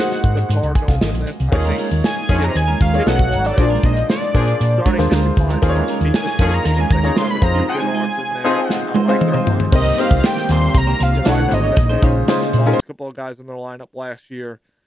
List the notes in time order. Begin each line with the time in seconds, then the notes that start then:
Already playing: A#3 D#4 F#5
0.00 F#4 G#4 C5
0.11 snare, closed hi-hat
0.24 G#2, kick, closed hi-hat
0.37 closed hi-hat
0.49 G#2, closed hi-hat
0.63 C#2, closed hi-hat
0.75 G#5, kick, closed hi-hat
0.88 C2 F5, kick, snare, closed hi-hat
1.01 G#1 D#5, snare
1.14 A#1, closed hi-hat
1.27 closed hi-hat
1.40 C2, closed hi-hat
1.52 D#2 F3 A#3 C#4 D#4 F4 G#4 C#5, muted clean electric guitar stroke, kick, crash
1.65 G#3 C#4 F4 A#4, tambourine
1.78 G#3 C#4 F4 A#4, closed hi-hat, tambourine
1.90 D#2, muted clean electric guitar stroke, closed hi-hat, tambourine
2.03 G#5, muted clean electric guitar stroke, snare, tambourine
2.17 muted clean electric guitar stroke
2.29 F2 F3 A#3 C#4 D#4 F4 G#4 C#5, kick, snare, closed hi-hat, tambourine
2.42 A#5, muted clean electric guitar stroke, closed hi-hat, tambourine
2.55 D#2 G#5, muted clean electric guitar stroke, closed hi-hat, tambourine
2.68 G#3 C#4 F4 A#4
2.81 D#2 G#3 C#4 F4 A#4 F5, kick, closed hi-hat, tambourine
2.93 A#3 D#4 F4 G#4 C#5, muted clean electric guitar stroke, closed hi-hat, tambourine
3.06 B1 F#3 B3 C#4 D#4 F#4 A4 C#5 F#5, snare, tambourine
3.19 muted clean electric guitar stroke, kick
3.32 G#1, muted clean electric guitar stroke, closed hi-hat, tambourine
3.45 F#3 C#4 D#4 A4 D5, closed hi-hat, tambourine
3.58 A#1 F3 A#3 D4 F4 G#4 C5, muted clean electric guitar stroke, kick, closed hi-hat
3.70 G#3 D4 F4 A#4, tambourine
3.83 A#1 G#3 D4 F4 C5 D#5, kick, closed hi-hat, tambourine
3.96 muted clean electric guitar stroke, closed hi-hat, tambourine
4.09 D5, muted clean electric guitar stroke, snare, tambourine
4.22 muted clean electric guitar stroke, closed hi-hat
4.34 A#2 F3 A#3 D4 F4 G#4 C5, kick, closed hi-hat, tambourine
4.48 muted clean electric guitar stroke, closed hi-hat, tambourine
4.60 A#2, muted clean electric guitar stroke, closed hi-hat, tambourine
4.73 muted clean electric guitar stroke
4.86 G#3 D4 F4 A#4, kick, closed hi-hat, tambourine
4.94 C5
4.98 D#2 A#3 D4 F4 G#4 C5, muted clean electric guitar stroke, snare, closed hi-hat, tambourine
5.11 D2 G#3 D4 F4 A#4, snare, tambourine
5.24 muted clean electric guitar stroke
5.37 D2, muted clean electric guitar stroke, kick, closed hi-hat, tambourine
5.49 G#3 D4 F4 A#4, closed hi-hat, tambourine
5.62 D#2 F3 A#3 C#4 D#4 F4 G#4 C5, muted clean electric guitar stroke, kick, closed hi-hat
5.69 C#5
5.75 G#3 C#4 F4 A#4, closed hi-hat, tambourine
5.88 G#3 C#4 F4 A#4, closed hi-hat, tambourine
6.01 D#2, muted clean electric guitar stroke, closed hi-hat, tambourine
6.13 G#5, muted clean electric guitar stroke, snare, tambourine
6.26 muted clean electric guitar stroke, snare, closed hi-hat
6.39 F2 F3 A#3 C#4 D#4 F4 G#4 C#5, kick, snare, closed hi-hat, tambourine
6.51 A#5, muted clean electric guitar stroke, closed hi-hat, tambourine
6.64 D#2, muted clean electric guitar stroke, closed hi-hat, tambourine
6.77 G#3 C#4 F4 A#4 G#5, closed hi-hat
6.90 D#2 G#3 C#4 F4 A#4 A#5, kick, closed hi-hat, tambourine
7.03 A#3 D#4 F4 G#4 C#5, muted clean electric guitar stroke, closed hi-hat, tambourine
7.16 G#3 C#4 F4 A#4 C6, snare, tambourine
7.29 B5, muted clean electric guitar stroke, closed hi-hat
7.41 F2 C4 D#4 F4 G#4 C5 A#5, muted clean electric guitar stroke, kick, closed hi-hat, tambourine
7.54 G#3 D#4 F4 C5, closed hi-hat
7.67 F3 D#4 G#4 G#5, muted clean electric guitar stroke
7.80 G#3 D#4 F4 C5
7.92 G#3 D#4 F4 D#5
8.05 muted clean electric guitar stroke
8.18 muted clean electric guitar stroke
8.31 muted clean electric guitar stroke
8.44 F3 C4 D#4 F4 G#4 C5
8.57 muted clean electric guitar stroke
8.68 F#5, muted clean electric guitar stroke, snare
8.82 muted clean electric guitar stroke
8.94 G#3 D#4 F4 C5, high tom
9.08 C4 D#4 F4 G#4 C5, muted clean electric guitar stroke
9.21 muted clean electric guitar stroke, mid tom
9.33 G#3 D#4 F4 C5, mid tom
9.46 muted clean electric guitar stroke, floor tom
9.59 muted clean electric guitar stroke, floor tom
9.72 C2 D#3 G3 A#3 C4 D#4 G4 A#4 C5 D#5, muted clean electric guitar stroke, kick, crash
9.85 A#3 D#4 G4 C5, tambourine
9.97 A#3 C4 D#4 G4 A#4 C5 F5, closed hi-hat, tambourine
10.10 C2, muted clean electric guitar stroke, kick, tambourine
10.23 G5, muted clean electric guitar stroke, snare, closed hi-hat, tambourine
10.36 muted clean electric guitar stroke, snare
10.49 D#2 C6, snare, closed hi-hat, tambourine
10.61 muted clean electric guitar stroke, tambourine
10.74 C2 A#5, muted clean electric guitar stroke, kick, closed hi-hat, tambourine
10.87 A#3 D#4 G4 C5
10.99 C2 A#3 D#4 G4 C5 F5, closed hi-hat, tambourine
11.12 muted clean electric guitar stroke
11.25 B1 D3 A3 B3 D4 E4 F#4 A4 C#5 F#5, snare, closed hi-hat, tambourine
11.39 muted clean electric guitar stroke
11.51 G#1 D#5, muted clean electric guitar stroke, closed hi-hat, tambourine
11.64 D4 E4 A4 C#5, tambourine
11.77 A#1 C#3 G#3 A#3 D#4 C5, muted clean electric guitar stroke, kick, closed hi-hat
11.89 C#4 D#4 G#4 C5, tambourine
12.02 A#1 C#4 D#4 F4 G#4 C5 C#5, kick, closed hi-hat, tambourine
12.15 muted clean electric guitar stroke, tambourine
12.28 C#4 D#4 F4 G#4 C5, muted clean electric guitar stroke, snare, closed hi-hat, tambourine
12.40 muted clean electric guitar stroke, snare
12.53 A#2, closed hi-hat, tambourine
12.66 C#4 D#4 F4 G#4 A#4, muted clean electric guitar stroke, tambourine
12.73 C5